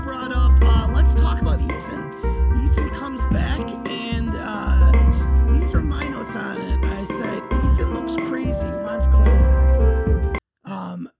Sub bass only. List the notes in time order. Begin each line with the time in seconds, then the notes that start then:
0.34 C2
1.15 C2
2.23 A#1
2.50 E2
2.64 C2
3.31 C2
4.66 C2
5.47 C2
7.64 C2
8.99 C2
9.80 C2